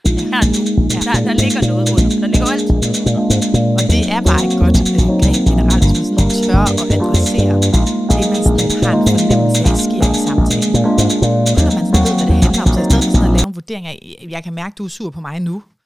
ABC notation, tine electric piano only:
X:1
M:4/4
L:1/16
Q:1/4=125
K:Bbmix
V:1 name="Tine electric piano"
[A,B,EF]3 [A,B,EA]6- [A,B,EA] [A,B,EF]6 | [A,B,DF]3 [A,B,DA]6- [A,B,DA] [A,B,DF]6 | [_G,B,CE]3 [G,B,C_G]6- [G,B,CG] [G,B,CE]6 | [G,B,DF]3 [G,B,DB]6- [G,B,DB] [G,B,DF]6 |
[A,B,EF]3 [A,B,EA]6- [A,B,EA] [A,B,EF]6 | [A,B,DF]3 [A,B,DA]6- [A,B,DA] [A,B,DF]6 | [_G,B,CE]3 [G,B,C_G]6- [G,B,CG] [G,B,CE]6 |]